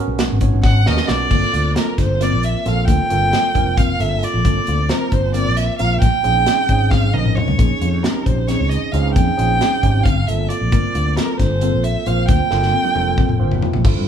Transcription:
Already playing: B3 C#4 F#4 A#4
0.08 B1
0.19 C#4, snare, closed hi-hat
0.31 G#1
0.41 B3 C#4 D#4 F#4 C#5, kick, closed hi-hat
0.54 G#1
0.63 C#4 F#5, kick, snare
0.86 D#2 B3 C#4 F#4 A#4 D#5, snare
0.97 snare
1.08 B1 F4 D5, snare
1.31 G1 A#3 C4 F4 A4, kick, crash
1.53 D2 F4, closed hi-hat
1.76 A#3 C4 F4 A4 A#4, snare, closed hi-hat
1.98 G1 D4 C5, kick, snare, closed hi-hat
2.21 A#3 C4 F4 A#4 D5, snare, closed hi-hat
2.32 A#1
2.43 E5, closed hi-hat
2.55 muted fretless electric bass stroke
2.65 A#1 A#3 C4 F4 A4 F5, closed hi-hat
2.88 D2 A#3 G5, kick, closed hi-hat
3.00 muted fretless electric bass stroke
3.10 G1 A#3 C4 F4 A4, closed hi-hat
3.33 C4, snare, closed hi-hat
3.55 F1 A#3 C4 D4 F4 A#4, kick, closed hi-hat
3.77 C4 F5, kick, closed hi-hat
4.00 G1 A#3 C4 F4 A4 E5, closed hi-hat
4.23 F4 D5, closed hi-hat
4.34 A#1
4.45 G1 A#3 C4 F4 A4, kick, closed hi-hat
4.67 D2 F4, closed hi-hat
4.89 A#3 C4 F4 A#4 C5, snare, closed hi-hat
5.12 G1 D4 C5, kick, closed hi-hat
5.34 A#3 C4 F4 A#4 D5, closed hi-hat
5.47 A#1
5.56 E5, snare, closed hi-hat
5.69 muted fretless electric bass stroke
5.78 A#1 A#3 C4 F4 A#4 F5, closed hi-hat
6.01 A#1 A#3 G5, kick, closed hi-hat
6.13 muted fretless electric bass stroke
6.23 A#1 C4 C#4 D#4 F4 G#4, closed hi-hat
6.46 C4, snare, closed hi-hat
6.68 G#1 C4 C#4 D#4 G#4, kick, closed hi-hat
6.90 C4 F5, kick, snare
7.03 high tom
7.13 A#1 C4 C#4 D#4 A#4 D#5, mid tom
7.25 mid tom
7.35 F4 C#5, floor tom
7.48 C#2, floor tom
7.58 A#1 A#3 C#4 D#4 G#4, kick, closed hi-hat
7.81 F2 F4, closed hi-hat
8.03 C4 C#4 D#4 G4 A#4, snare, closed hi-hat
8.25 A#1 C#4 C5, kick, closed hi-hat
8.48 C4 C#4 D#4 G#4 C#5, snare, closed hi-hat
8.60 C#2
8.70 D#5, closed hi-hat
8.92 C#2 C4 C#4 D#4 F4 G#4 F5, closed hi-hat
9.14 F2 A#3 G5, kick, closed hi-hat
9.27 muted fretless electric bass stroke
9.37 A#1 C4 C#4 D#4 F4 G#4, closed hi-hat
9.61 C4, snare, closed hi-hat
9.82 G#1 C4 C#4 D#4 G4, kick, closed hi-hat
10.03 G1 C4 F5, kick, closed hi-hat
10.27 G1 A#3 C4 F4 A4 E5, closed hi-hat
10.49 F4 D5, closed hi-hat
10.61 A#1
10.72 G1 A#3 C4 F4 A#4, kick, closed hi-hat
10.95 D2 F4, closed hi-hat
11.16 A#3 C4 F4 A4 A#4, snare, closed hi-hat
11.38 G1 D4 C5, kick, snare, closed hi-hat
11.61 A#3 C4 F4 A4, closed hi-hat
11.73 A#1
11.84 E5, closed hi-hat
11.95 muted fretless electric bass stroke
12.06 A#1 A#3 C4 F4 C5 F5, closed hi-hat
12.28 D2 A#3 G5, kick, closed hi-hat
12.40 muted fretless electric bass stroke
12.50 G1 A#3 C4 F4 A4, snare
12.63 snare
12.74 C4
12.84 high tom
12.95 F1 A#3 C4 D4 F4 A4, high tom
13.17 C4, kick, mid tom
13.29 mid tom
13.39 G1 A#3 C4 F4 C5 G5
13.52 floor tom
13.62 F4, floor tom
13.73 A#1, floor tom
13.84 G1 A3 C4 E4 F4 A4, kick, crash
13.97 G2

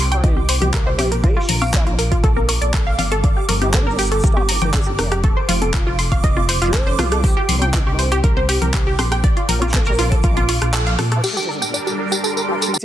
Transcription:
Already playing: C2 D6
0.12 G5, closed hi-hat, high woodblock
0.24 C2 D#5, kick, closed hi-hat
0.37 G4, high conga
0.49 C5, open hi-hat, high woodblock
0.62 C2 G4, closed hi-hat, low conga
0.74 A#4, kick, clap, closed hi-hat, high woodblock
0.87 C5
0.99 A#1 G4, open hi-hat, high conga, high woodblock
1.12 A#4, closed hi-hat
1.24 F4, kick, closed hi-hat
1.37 F4, high woodblock
1.49 A#1 A#5, open hi-hat, low conga
1.62 F5, closed hi-hat, high conga, high woodblock
1.74 D5, kick, clap, closed hi-hat
1.87 A#1 F4, closed hi-hat, high woodblock
1.99 A#4, open hi-hat
2.12 F4, kick, closed hi-hat
2.24 A#1 A4, kick, closed hi-hat, high woodblock
2.37 A#4, high conga
2.49 A#4, open hi-hat, high woodblock
2.62 A#1 D5, closed hi-hat
2.74 A4, kick, clap, closed hi-hat, high woodblock
2.87 F5
2.99 G1 F5, open hi-hat, high conga, low conga
3.12 A4, closed hi-hat, high woodblock
3.24 D5, kick, closed hi-hat, high woodblock
3.37 G4
3.49 G1 A#4, open hi-hat, low conga, high woodblock
3.62 G4, closed hi-hat, high conga
3.74 A4, kick, clap, closed hi-hat, high woodblock
3.87 G1 A#4
3.99 G4, open hi-hat
4.12 A4, closed hi-hat, high woodblock
4.24 G1 G4, kick, closed hi-hat
4.37 G4, high conga, high woodblock
4.49 A#5, open hi-hat
4.62 G1 G5, closed hi-hat, low conga, high woodblock
4.74 D5, kick, clap, closed hi-hat
4.87 G4
4.99 F1 A#4, cross-stick, open hi-hat, high conga, high woodblock
5.12 G4, cross-stick, closed hi-hat
5.24 A4, kick, closed hi-hat, high woodblock
5.37 C5
5.49 F1 F4, open hi-hat, low conga, high woodblock
5.62 A4, closed hi-hat, high conga
5.74 F4, kick, clap, closed hi-hat
5.87 F1 F4, high woodblock
5.99 C6, open hi-hat
6.12 F5, kick, closed hi-hat, high woodblock
6.24 F1 D#5, kick, closed hi-hat
6.37 F4, high conga, high woodblock
6.49 C5, open hi-hat
6.62 F1 F4, closed hi-hat
6.74 A4, kick, clap, closed hi-hat, high woodblock
6.87 C5
6.99 C2 F4, cross-stick, open hi-hat, high conga, low conga, high woodblock
7.12 A4, cross-stick, closed hi-hat
7.24 G4, kick, closed hi-hat, high woodblock
7.37 G4
7.49 C2 C6, open hi-hat, low conga
7.62 G5, closed hi-hat, high conga, high woodblock
7.74 D#5, kick, clap, closed hi-hat
7.87 C2 G4, high woodblock
7.99 C5, open hi-hat
8.12 G4, closed hi-hat, high woodblock
8.24 C2 A#4, kick, closed hi-hat
8.37 C5, high conga
8.49 G4, open hi-hat, high woodblock
8.62 C2 A#4, closed hi-hat, low conga
8.74 G4, kick, clap, closed hi-hat, high woodblock
8.87 G4
8.99 A#1 C6, cross-stick, open hi-hat, high conga, high woodblock
9.12 G5, cross-stick, closed hi-hat
9.24 D5, kick, closed hi-hat
9.37 F4, closed hi-hat, high woodblock
9.49 A#1 A#4, open hi-hat, low conga
9.62 F4, closed hi-hat, high conga, high woodblock
9.74 A4, kick, clap, closed hi-hat
9.87 A#1 A#4, closed hi-hat, high woodblock
9.99 F4, open hi-hat
10.12 A4, kick, closed hi-hat
10.24 A#1 F4, kick, closed hi-hat, high woodblock
10.37 F4, closed hi-hat, high conga
10.49 F4, open hi-hat, high woodblock
10.62 A#1 F4, cross-stick, closed hi-hat
10.74 A4, clap, closed hi-hat, high woodblock
10.87 F5, closed hi-hat
10.99 A#2 A4, cross-stick, open hi-hat, high conga, low conga
11.12 A4, cross-stick, closed hi-hat, high woodblock
11.24 G3 D4 G4 A4 A#4 C6, crash, tambourine
11.37 G4, tambourine
11.49 A#5
11.62 G5, tambourine
11.74 D5, tambourine
11.87 G4, tambourine
11.99 A#4
12.12 G4, tambourine
12.24 A4, tambourine
12.37 A#4, tambourine
12.49 G4
12.62 A4, tambourine
12.74 G4, tambourine

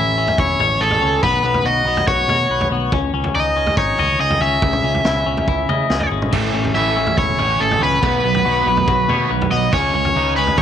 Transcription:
Already playing: A1 A3 C#4 E4 E5
0.18 C#4
0.28 floor tom
0.38 E1 E4 C#5, kick
0.59 A1 C#5, floor tom
0.80 A1 G#4 A4
0.91 floor tom
1.01 C#2 C#4
1.23 B1 B3 B4, kick, floor tom
1.43 B1 B3
1.54 floor tom
1.64 B1 F#4 D#5
1.85 B1 B3
1.97 floor tom
2.07 B1 F#4 C#5, kick
2.28 B2 C#5, floor tom
2.49 B1 B4
2.61 floor tom
2.71 B1 B3
2.92 C#2 C#4, kick, floor tom
3.13 C#2 C#4
3.24 floor tom
3.35 C#2 D#4 D#5
3.56 C#4
3.66 floor tom
3.77 G#1 D#4 C#5, kick
3.98 C#2 D#5, floor tom
4.19 C#2 G#4 D#5
4.30 floor tom
4.40 C#2 C#4 E5
4.62 C#2 C#3, kick, floor tom
4.73 mid tom
4.83 C#2 C#4
4.94 floor tom
5.05 C#2 E4, snare, mid tom
5.26 C#2 C#4
5.37 floor tom
5.47 C#2 E4, kick
5.69 C#3 D#5, floor tom
5.90 C#2 G#4, snare
6.01 floor tom
6.11 G#1 C#4
6.22 mid tom
6.32 A1 A2 E3 A3, kick, floor tom, crash
6.53 A1 A2 E3 C#4
6.64 floor tom
6.75 A1 A2 E3 A3 E4 E5
6.97 A2 E3 C#4
7.07 floor tom
7.17 E1 A2 E3 E4 C#5, kick
7.38 A1 A2 E3 A3 C#5, floor tom
7.60 A1 A2 E3 G#4 A4
7.71 floor tom
7.80 C#2 A2 E3 C#4 B4
8.02 B1 B2 F#3 B3, kick, floor tom
8.24 B1 B2 F#3 B3
8.35 floor tom
8.45 B1 B2 F#3 B3 F#4
8.66 B1 B2 F#3 B3
8.77 floor tom
8.87 B1 B2 F#3 F#4, kick
9.08 B2 F#3 B3 C#5, floor tom
9.30 B1 B2 F#3 B4
9.42 floor tom
9.51 B1 B2 F#3 B3 D#5
9.71 C#2 C#3 G#3 C#4 C#5, kick, floor tom
9.94 C#2 C#3 G#3 C#4
10.05 floor tom
10.15 C#2 C#3 G#3 C#4 D#4
10.36 C#3 G#3 C#4 B4
10.47 floor tom
10.57 G#1 C#3 G#3 D#4 C#5, kick

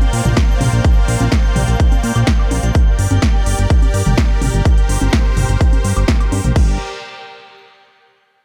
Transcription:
Already playing: A#3 A#4 C5 D5 F5 G5 G6
0.01 closed hi-hat, high conga
0.13 A#2, open hi-hat
0.25 A#1, closed hi-hat, mid tom
0.37 kick, snare, closed hi-hat
0.61 A#1, open hi-hat, mid tom, high conga
0.73 A#1, closed hi-hat
0.84 kick, closed hi-hat
1.08 A#1, open hi-hat
1.20 A#1, closed hi-hat, high conga
1.32 kick, snare, closed hi-hat
1.56 A#1, open hi-hat, mid tom
1.68 A#1, closed hi-hat
1.80 kick, closed hi-hat
1.92 closed hi-hat, high conga
2.03 A#2, open hi-hat
2.16 A#1, closed hi-hat, high woodblock
2.27 kick, snare, closed hi-hat
2.40 high woodblock
2.51 A#1, open hi-hat, high conga
2.63 A#1, closed hi-hat
2.75 G4 A#4 D5, kick, closed hi-hat
2.99 G1, open hi-hat
3.11 G1, closed hi-hat, high conga
3.22 kick, snare, closed hi-hat
3.46 G1, open hi-hat
3.58 G1, closed hi-hat
3.70 kick, closed hi-hat
3.82 closed hi-hat, high conga
3.94 G2, open hi-hat
4.06 G1, closed hi-hat, mid tom
4.18 kick, snare, closed hi-hat
4.41 G1, open hi-hat, mid tom, high conga
4.54 G1, closed hi-hat
4.65 C5, kick, closed hi-hat
4.78 closed hi-hat
4.89 G1, open hi-hat
5.01 G1, closed hi-hat, high conga
5.13 kick, snare, closed hi-hat
5.37 G1, open hi-hat, mid tom
5.49 G1, closed hi-hat
5.61 kick, closed hi-hat
5.73 closed hi-hat, high conga
5.84 G2, open hi-hat
5.97 G1, closed hi-hat, high woodblock
6.08 kick, snare, closed hi-hat
6.20 closed hi-hat, high woodblock
6.32 G2, open hi-hat, high conga
6.44 A#1, closed hi-hat, mid tom
6.56 G1 G4 A#4 D5, kick, crash

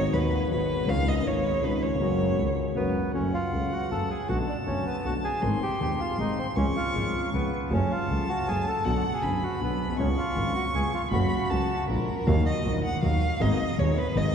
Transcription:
Already playing: G#1 G#2 D#3 G#3 B3 F#4 C#5
0.12 D#1 D#2 D#3 G#3 B3 F#4 B4
0.49 G#1 G#2 D#3 G#3 B3 F#4 B4
0.85 C#2 C#3 D#3 G#3 C#4 F5
0.90 F4
1.08 D#5
1.22 G#1 G#2 D#3 G#3 C#4 F4
1.27 C#5
1.61 C#2 C#3 D#3 G#3 C#4 F4 B4
1.83 C#5
1.99 F#1 F#2 C#3 F#3 G#3 A#3 F#4
2.37 C#2 C#3 G#3 A#3
2.41 F#4
2.75 F#1 F#2 C#3 F#3 G#3 B3 F#4 A#4
3.14 F#1 F#2 C#3 F#3 A3 C#4 F#4 F#5
3.34 F4
3.52 C#2 C#3 F#3 A3 F#4
3.72 F#4
3.91 F#1 F#2 C#3 F#3 A3 F#4 A4
4.10 G#4
4.28 B1 B2 D3 A3 B3 F#4 A5
4.49 D4
4.67 F#1 F#2 D3 A3 B3 C#4 F#4
4.86 B3
5.05 B1 B2 D3 A3 B3 F#4
5.24 G#4
5.42 G#1 G#2 D#3 G#3 C4 G#4 C6
5.63 G4
5.80 D#1 D#2 D#3 G#3 C4 G4 G#4
6.00 F4
6.18 G#1 G#2 D#3 G#3 C4 D#4 G#4
6.39 C4
6.56 C#2 C#3 F3 G#3 C#4 G#4 C#6
6.76 F4
6.94 G#1 G#2 F3 G#3 C#4 G#4
7.33 C#2 C#3 F3 G#3 B3 C#4 G#4
7.70 F#1 F#2 F#3 A3 C#4 G#4 A5
7.91 F4
8.09 C#2 C#3 F#3 A3 C#4 G#4
8.29 F#4
8.47 F#1 F#2 F#3 A3 C#4 G#4
8.68 A4
8.85 B1 B2 D3 F#3 B3 F#4 F#5
9.14 G#4
9.23 F#1 F#2 D3 F#3 B3 F#4 B5
9.43 F#4
9.61 B1 B2 D3 F#3 B3 F#4
9.80 B1
9.85 A#1
9.90 B1
9.94 C2 C#3 C#6
9.98 C#2 G#3 B3 C#4 F4
10.18 F4
10.36 G#1 G#2 C#3 G#3 B3 F4
10.55 F#4
10.74 C#2 C#3 G#3 B3 F4 G#4
10.94 F4
11.11 F#1 F#2 C#3 F#3 A3 F#4 B5
11.50 C#2 C#3 F#3 A3 F#4 A5
11.88 A#1 A#2 D3 G#3 A#3 F4 A#4
12.27 D#2 D#3 F#3 A#3 F#4 F5
12.46 D#5
12.66 A#1 A#2 D#3 F#3 A#3 F#4
12.85 F#5
13.02 D#2 D#3 F#3 A#3 F#4 F5
13.40 G#1 G#2 D#3 G#3 B3 G#4 D#5
13.78 D#1 D#2 D#3 G#3 B3 G#4 C#5
13.98 B4
14.15 G#1 G#2 D#3 G#3 B3 G#4 D#5

